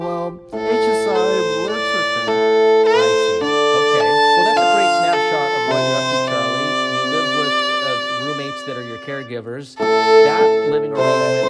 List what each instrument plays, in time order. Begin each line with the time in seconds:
Already playing: erhu G4
0.52 hammered dulcimer A2, erhu A4
1.15 erhu C5
1.70 erhu D5
2.27 hammered dulcimer A2, erhu A4
2.86 erhu C5
3.41 hammered dulcimer D3, erhu D5
4.00 erhu A5
4.56 hammered dulcimer F3, erhu F5
5.13 erhu A4
5.68 hammered dulcimer C3, erhu C5
6.27 erhu D5
9.78 hammered dulcimer A2 A4, erhu A4
9.83 xiao A4
10.41 hammered dulcimer A4
10.97 hammered dulcimer C3 C5, erhu C5, xiao C5
11.06 xiao D5
11.14 xiao C5
11.20 xiao D5
11.30 xiao C5
11.43 hammered dulcimer C5